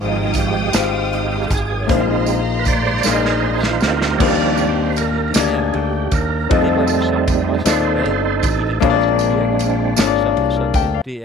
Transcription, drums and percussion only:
0.34 kick medium
0.34 closed hi-hat medium
0.34 tambourine medium
0.73 snare loud
0.73 closed hi-hat medium
0.73 tambourine loud
1.13 closed hi-hat soft
1.51 kick medium
1.51 closed hi-hat medium
1.51 tambourine soft
1.89 kick loud
1.89 closed hi-hat medium
2.26 closed hi-hat soft
2.26 tambourine medium
2.65 kick medium
2.65 closed hi-hat medium
2.65 tambourine medium
3.03 snare medium
3.03 tambourine loud
3.25 snare soft
3.63 snare medium
3.80 snare medium
3.80 tambourine soft
4.02 snare medium
4.20 kick loud
4.20 crash loud
4.58 ride soft
4.58 tambourine medium
4.96 ride medium
4.96 tambourine medium
5.34 snare loud
5.34 ride medium
5.34 tambourine loud
5.74 ride soft
6.11 kick medium
6.11 ride medium
6.11 tambourine medium
6.51 kick loud
6.51 ride medium
6.87 ride soft
6.87 tambourine medium
7.28 kick medium
7.28 ride medium
7.28 tambourine medium
7.66 snare loud
7.66 ride medium
7.66 tambourine loud
8.06 ride soft
8.43 kick medium
8.43 ride medium
8.43 tambourine medium
8.82 kick loud
8.82 ride medium
9.19 ride soft
9.19 tambourine medium
9.59 ride medium
9.59 tambourine soft
9.96 snare loud
9.96 ride medium
9.96 tambourine loud
10.37 ride soft
10.74 kick loud
10.74 ride medium
10.74 tambourine soft

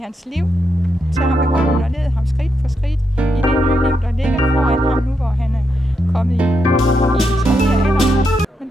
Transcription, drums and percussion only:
6.79 open hi-hat soft
7.19 snare medium
7.19 closed hi-hat soft
7.45 open hi-hat soft
7.59 open hi-hat soft
7.99 snare medium
7.99 closed hi-hat soft
8.25 open hi-hat soft
8.39 open hi-hat soft

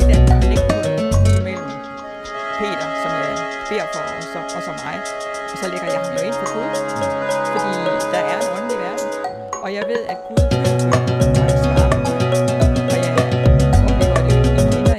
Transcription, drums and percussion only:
0.00 shaker medium
0.13 kick medium
0.13 closed hi-hat medium
0.13 shaker soft
0.27 kick medium
0.27 closed hi-hat soft
0.27 shaker soft
0.42 shaker soft
0.56 kick medium
0.56 shaker medium
0.70 snare medium
0.70 closed hi-hat medium
0.70 shaker soft
0.83 closed hi-hat soft
0.83 shaker soft
0.98 shaker soft
1.12 shaker medium
1.26 closed hi-hat medium
1.26 shaker soft
1.29 closed hi-hat soft
1.33 closed hi-hat soft
1.36 closed hi-hat soft
1.40 closed hi-hat soft
1.40 shaker soft
1.44 closed hi-hat soft
1.48 closed hi-hat soft
1.52 closed hi-hat soft
1.56 shaker soft
1.70 shaker medium
1.84 shaker soft
1.97 shaker soft
2.25 shaker medium
2.39 shaker soft
2.53 shaker soft
2.81 shaker medium
2.95 shaker soft
3.09 shaker soft
3.23 shaker soft
3.36 shaker medium
3.51 shaker soft
3.65 shaker soft
3.80 shaker soft
3.93 shaker medium
4.07 shaker soft
4.21 shaker soft
4.49 shaker medium
4.64 shaker soft
4.78 shaker soft
5.06 shaker medium
5.21 shaker soft
5.34 shaker soft
5.48 shaker soft
5.62 shaker medium
5.76 shaker soft
5.90 shaker soft
6.04 shaker soft
6.18 shaker medium
6.32 shaker soft
6.47 shaker soft
6.75 shaker medium
6.89 shaker soft
6.96 shaker soft
7.03 shaker soft
7.10 shaker soft
7.31 shaker medium
7.45 shaker soft
7.59 shaker soft
7.73 shaker soft
8.00 shaker medium
8.14 shaker soft
8.28 shaker soft
8.41 shaker medium
8.56 shaker soft
8.70 shaker soft
8.98 shaker medium
9.12 shaker soft
9.82 cross-stick medium
9.95 cross-stick medium
10.37 kick loud
10.37 closed hi-hat soft
10.37 shaker soft
10.52 shaker soft
10.66 shaker medium
10.79 closed hi-hat medium
10.79 shaker soft
10.93 snare medium
10.93 closed hi-hat soft
10.93 shaker soft
11.21 kick medium
11.21 shaker medium
11.35 closed hi-hat medium
11.35 shaker soft
11.49 closed hi-hat soft
11.49 shaker soft
11.77 kick loud
11.77 shaker medium
11.92 snare medium
11.92 closed hi-hat medium
11.92 shaker soft
12.05 closed hi-hat soft
12.05 shaker soft
12.20 shaker soft
12.35 shaker medium
12.48 closed hi-hat medium
12.48 shaker soft
12.61 kick loud
12.61 closed hi-hat soft
12.61 shaker soft
12.76 shaker soft
12.90 shaker medium
13.03 closed hi-hat medium
13.03 shaker soft
13.18 snare medium
13.18 closed hi-hat soft
13.18 shaker soft
13.46 kick loud
13.60 closed hi-hat medium
13.60 shaker soft
13.73 closed hi-hat soft
13.73 shaker soft
14.02 kick medium
14.02 shaker medium
14.16 snare medium
14.16 closed hi-hat medium
14.16 shaker soft
14.30 closed hi-hat soft
14.30 shaker soft
14.45 shaker soft
14.59 shaker medium
14.72 closed hi-hat medium
14.72 shaker soft
14.86 kick loud
14.86 closed hi-hat soft
14.86 shaker soft

